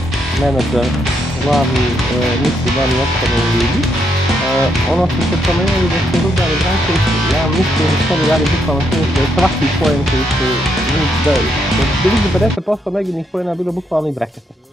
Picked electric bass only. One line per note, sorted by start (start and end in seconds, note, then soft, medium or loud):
0.14 0.32 E1 medium
0.37 0.55 E1 medium
0.59 0.77 D2 medium
0.82 1.00 D2 medium
1.07 1.16 E1 loud
1.17 1.39 E1 medium
1.39 1.51 E1 medium
1.53 1.63 E1 medium
1.64 1.75 E1 medium
1.76 1.86 G1 loud
1.87 1.98 E1 medium
1.99 2.10 E1 loud
2.10 2.21 E1 medium
2.23 2.33 G1 loud
2.34 2.44 E1 medium
2.46 2.67 E1 medium
2.68 2.90 B1 medium
2.91 3.13 E1 loud
3.14 3.25 G1 loud
3.26 3.58 A1 medium
3.61 3.71 E1 loud
3.71 3.82 E1 medium
3.84 3.94 E1 medium
3.95 4.27 F#1 medium
4.30 4.62 C2 medium
4.64 4.74 E1 medium
4.75 4.86 E1 medium
4.88 5.09 E1 medium
5.11 5.21 E1 medium
5.22 5.33 E1 medium
5.34 5.44 E1 medium
5.45 5.56 G1 loud
5.57 5.67 E1 medium
5.67 5.79 E1 loud
5.79 5.90 E1 medium
5.90 6.02 G1 loud
6.03 6.12 E1 medium
6.13 6.35 E1 medium
6.38 6.59 B1 medium
6.61 6.82 E1 medium
6.83 6.94 G1 loud
6.96 7.28 A1 medium
7.30 7.41 E1 loud
7.42 7.53 E1 medium
7.54 7.64 E1 medium
7.65 7.98 F#1 loud
8.00 8.32 C2 loud
8.33 8.45 E1 medium
8.47 8.55 E1 medium
8.56 8.78 E1 medium
8.80 8.91 E1 medium
8.91 9.02 E1 medium
9.02 9.14 E1 medium
9.16 9.26 G1 loud
9.27 9.38 E1 medium
9.39 9.49 E1 loud
9.49 9.61 E1 medium
9.61 9.72 G1 loud
9.74 9.84 E1 medium
9.85 10.07 E1 medium
10.07 10.29 B1 loud
10.31 10.64 C2 medium
10.66 10.88 B1 loud
10.89 11.00 C2 loud
11.01 11.33 E1 loud
11.36 11.45 D2 loud
11.45 11.56 E1 loud
11.57 11.68 G1 loud
11.69 11.80 A1 loud
11.82 11.93 E1 loud
11.93 12.04 C2 loud
12.04 12.16 E1 loud
12.17 12.27 E1 medium
12.28 12.50 E1 medium
12.52 12.57 E1 medium